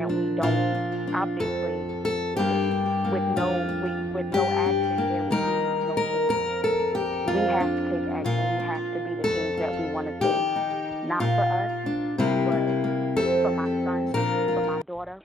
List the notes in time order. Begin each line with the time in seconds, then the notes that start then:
Already playing: A#2 F3 F4 A#4
0.09 D4
0.42 A#2 F3 D4 F4
0.75 D4
1.07 D4
1.40 F2 A4
2.05 A4
2.36 G2 G3 A#3 D4 G4
2.71 D4
3.05 A#3
3.36 F2 F3 D4 F4
3.69 D4
4.32 G2 G4
4.66 D4
4.98 A#3
5.31 D#3 G3 A#3 D#4 A#4
5.97 A#4
6.29 F2 A#4
6.64 A4
6.95 G4
7.27 F2 F4
7.60 D4
8.24 A#2 F4
8.60 D4
9.24 F2 A4
9.57 F4
10.21 D#3 G4
10.56 D#4
11.20 A#2 F4
11.86 D4
12.18 C3 G3 A#3 E4
12.52 A#3
12.84 A#3
13.16 F2 F3 C4 G4 A4
14.14 A#2 F3 D4 F4 A#4
14.48 F4